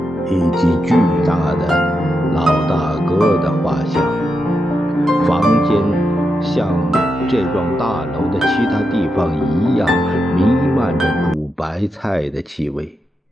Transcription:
0.00 0.68 C3 medium
0.00 0.41 F3 medium
0.00 0.97 G3 medium
0.00 0.17 C4 medium
0.00 0.54 A#4 medium
0.00 0.14 C5 medium
0.00 0.53 A#5 medium
0.00 0.17 C6 loud
0.17 0.58 C4 medium
0.41 0.83 F3 medium
0.53 0.90 A#4 medium
0.53 0.93 A#5 medium
0.68 0.94 C3 medium
0.91 2.41 F1 medium
0.91 2.42 F2 medium
0.91 1.66 A4 medium
0.91 1.70 A5 medium
1.18 1.60 D#3 medium
1.46 1.86 F3 medium
1.69 2.11 C4 medium
1.69 2.42 F5 medium
1.69 2.45 F6 loud
1.97 2.37 D#3 medium
2.23 2.62 C3 medium
2.46 2.87 D#3 medium
2.46 3.17 D#5 medium
2.46 3.21 D#6 loud
2.72 3.11 C3 medium
2.97 3.36 F3 medium
3.21 3.61 C4 medium
3.21 3.92 D5 medium
3.21 3.96 D6 loud
3.46 3.86 D#3 medium
3.70 3.95 C3 medium
3.94 5.40 A#1 medium
3.94 5.04 A#4 medium
3.94 5.07 A#5 loud
4.20 4.60 D3 medium
4.45 4.85 F3 medium
4.71 5.10 D4 medium
4.95 5.34 D3 medium
5.07 5.42 C5 medium
5.07 5.44 C6 loud
5.20 5.59 F2 medium
5.42 5.84 D3 medium
5.42 6.14 D5 medium
5.42 6.17 D6 loud
5.70 6.09 F2 medium
5.93 6.32 F3 medium
6.17 6.57 D4 medium
6.44 6.83 D3 medium
6.69 6.94 F2 medium
6.93 8.38 C2 medium
6.93 8.38 E5 medium
6.93 8.42 E6 loud
7.20 7.59 C3 medium
7.44 7.83 C4 medium
7.69 8.08 G4 medium
7.93 8.32 C3 medium
8.19 8.57 G2 medium
8.41 8.81 C3 medium
8.41 9.86 G5 medium
8.41 9.89 G6 loud
8.67 9.06 G2 medium
8.91 9.30 C4 medium
9.15 9.55 G4 medium
9.41 9.80 C3 medium
9.65 9.90 G2 medium
9.87 11.34 F1 medium
9.87 11.34 F2 medium
9.87 10.98 A5 medium
9.87 11.01 A6 loud
10.13 10.54 C3 medium
10.39 10.79 C4 medium
10.65 11.05 G4 medium
10.88 11.29 C3 medium
11.00 11.34 G5 medium
11.00 11.34 G6 loud
11.15 11.34 F3 medium

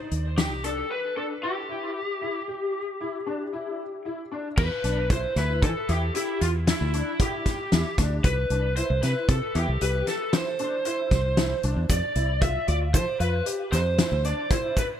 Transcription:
0.00 0.13 D#4 medium
0.11 0.51 D#2 medium
0.11 closed hi-hat soft
0.38 0.52 D#4 medium
0.38 0.65 G4 medium
0.38 snare medium
0.38 closed hi-hat medium
0.51 0.82 C2 medium
0.64 0.78 D4 medium
0.64 0.91 A4 medium
0.64 closed hi-hat medium
0.91 1.16 B4 loud
1.16 1.30 D4 medium
1.16 1.24 A4 medium
1.43 1.57 E4 medium
1.43 4.02 G4 medium
1.69 1.97 E4 medium
2.21 2.35 E4 medium
2.48 2.76 G4 medium
3.01 3.14 E4 medium
3.26 3.40 D4 medium
3.53 3.81 E4 medium
4.05 4.19 E4 medium
4.31 4.45 D4 medium
4.57 4.68 E2 medium
4.57 5.11 B4 loud
4.57 kick loud
4.57 crash medium
4.84 5.25 B1 medium
4.84 4.98 D4 medium
4.84 closed hi-hat medium
5.10 5.24 E4 medium
5.10 5.38 C5 medium
5.10 kick loud
5.10 closed hi-hat medium
5.36 5.64 D2 medium
5.36 5.64 E4 medium
5.36 5.63 B4 medium
5.36 snare soft
5.36 closed hi-hat soft
5.62 5.73 E3 medium
5.62 5.90 A4 medium
5.62 kick medium
5.62 closed hi-hat medium
5.89 6.09 E2 medium
5.89 6.03 E4 medium
5.89 6.15 G4 medium
5.89 closed hi-hat medium
6.15 6.42 E4 medium
6.15 6.43 G4 medium
6.15 closed hi-hat medium
6.41 6.72 E2 medium
6.41 6.49 F4 medium
6.41 closed hi-hat medium
6.67 6.82 E4 medium
6.67 7.21 E4 medium
6.67 snare loud
6.67 closed hi-hat medium
6.81 7.01 D2 medium
6.94 7.08 D4 medium
6.94 closed hi-hat medium
7.20 7.48 E4 medium
7.20 7.95 G4 medium
7.20 kick loud
7.20 closed hi-hat medium
7.46 kick medium
7.46 snare soft
7.46 closed hi-hat medium
7.72 7.83 E2 medium
7.72 7.86 E4 medium
7.72 snare medium
7.72 closed hi-hat medium
7.98 8.19 D2 medium
7.98 8.13 D4 medium
7.98 kick medium
7.98 snare soft
7.98 closed hi-hat medium
8.24 8.45 C2 medium
8.24 8.73 B4 loud
8.24 kick medium
8.24 closed hi-hat medium
8.50 8.81 C2 medium
8.50 8.65 D4 medium
8.50 closed hi-hat medium
8.76 8.91 E4 medium
8.76 9.02 C5 medium
8.76 closed hi-hat medium
8.90 9.00 C2 medium
9.03 9.13 C3 medium
9.03 9.30 E4 medium
9.03 9.29 B4 medium
9.03 snare soft
9.03 closed hi-hat medium
9.28 9.39 C3 medium
9.28 9.56 A4 medium
9.28 kick loud
9.28 closed hi-hat medium
9.54 9.65 E2 medium
9.54 9.69 E4 medium
9.54 9.80 G4 medium
9.54 closed hi-hat medium
9.68 9.78 C2 medium
9.81 10.02 C2 medium
9.81 10.08 G4 medium
9.81 10.07 B4 medium
9.81 closed hi-hat medium
10.07 10.34 A4 medium
10.07 snare soft
10.07 closed hi-hat medium
10.33 10.47 E4 medium
10.33 10.85 C5 medium
10.33 snare loud
10.33 closed hi-hat medium
10.59 10.73 D4 medium
10.59 closed hi-hat medium
10.85 11.13 E4 medium
10.85 11.60 C5 medium
10.85 closed hi-hat medium
11.11 11.52 C2 medium
11.11 kick medium
11.11 snare soft
11.11 closed hi-hat medium
11.37 11.51 E4 medium
11.37 snare loud
11.37 closed hi-hat medium
11.63 11.74 C2 medium
11.63 11.78 D4 medium
11.63 closed hi-hat medium
11.76 11.87 E2 medium
11.89 12.00 F2 medium
11.89 12.39 D5 loud
11.89 kick medium
11.89 closed hi-hat medium
11.89 shaker soft
12.15 12.57 C2 medium
12.15 12.29 E4 medium
12.15 closed hi-hat medium
12.41 12.55 F4 medium
12.41 12.66 E5 medium
12.41 kick loud
12.41 closed hi-hat medium
12.67 12.96 D2 medium
12.67 12.95 F4 medium
12.67 12.76 D5 medium
12.67 closed hi-hat medium
12.94 13.04 F3 medium
12.94 13.20 C5 medium
12.94 kick medium
12.94 closed hi-hat medium
12.94 shaker medium
13.20 13.41 F2 medium
13.20 13.34 F4 medium
13.20 13.45 B4 medium
13.20 closed hi-hat medium
13.20 shaker soft
13.46 13.73 G4 medium
13.46 closed hi-hat medium
13.72 14.03 F2 medium
13.72 14.26 C5 medium
13.72 snare soft
13.72 closed hi-hat medium
13.72 shaker soft
13.98 14.12 E4 medium
13.98 snare loud
13.98 closed hi-hat medium
14.12 14.32 D2 medium
14.24 14.38 D4 medium
14.24 14.52 D5 medium
14.24 closed hi-hat medium
14.51 14.79 E4 medium
14.51 14.78 C5 medium
14.51 kick loud
14.51 closed hi-hat medium
14.51 shaker soft
14.77 14.85 B4 medium
14.77 kick medium
14.77 closed hi-hat medium
14.77 shaker soft

